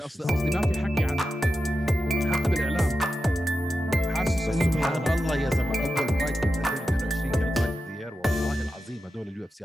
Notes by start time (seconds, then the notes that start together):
0.24 D3 A3
0.29 D2 D3 A3 F4 D7, kick, closed hi-hat
0.34 D5
0.40 closed hi-hat
0.52 E7, closed hi-hat
0.63 D2, kick, closed hi-hat
0.74 closed hi-hat
0.97 F2 D7, kick
1.09 closed hi-hat
1.19 clap, closed hi-hat
1.31 closed hi-hat
1.42 D2 A6, kick, closed hi-hat
1.54 closed hi-hat
1.65 closed hi-hat
1.88 D2 C7, kick, closed hi-hat
2.06 D3 A3
2.11 F4 D7, closed hi-hat
2.16 D5
2.22 closed hi-hat
2.33 C7, clap, closed hi-hat
2.45 D2, kick, closed hi-hat
2.56 A#6, closed hi-hat
2.79 D2, kick, open hi-hat
2.90 closed hi-hat
3.01 A6, clap, closed hi-hat
3.13 closed hi-hat
3.24 F2, kick, closed hi-hat
3.36 closed hi-hat
3.47 A6, closed hi-hat
3.70 closed hi-hat
3.88 A3 A4
3.93 A1 E3 C4 C5 C7, kick, closed hi-hat
3.98 E5
4.04 closed hi-hat
4.16 D7, closed hi-hat
4.27 A1, kick, closed hi-hat
4.38 closed hi-hat
4.60 A1 C7, kick
4.72 closed hi-hat
4.83 clap, closed hi-hat
4.95 closed hi-hat
5.06 A1 A6, kick, closed hi-hat
5.18 closed hi-hat
5.29 closed hi-hat
5.52 A1 C7, kick, closed hi-hat
5.69 A3 A4
5.74 C5 D7, closed hi-hat
5.79 D5
5.85 closed hi-hat
5.97 C7, clap, closed hi-hat
6.08 A1, kick, closed hi-hat
6.20 A#6, closed hi-hat
6.27 closed hi-hat
6.35 closed hi-hat
6.43 A1, kick
6.54 closed hi-hat
6.65 A6, clap, closed hi-hat
6.76 closed hi-hat
6.88 A1, kick, closed hi-hat
6.99 closed hi-hat
7.11 A6, closed hi-hat
7.30 A1 A3 A4 C5, kick, closed hi-hat
7.35 E5
7.56 D2 D3 A3 F4 D5 A6, kick, snare
8.24 D2 D3 A3 F4 D5 A6, kick, crash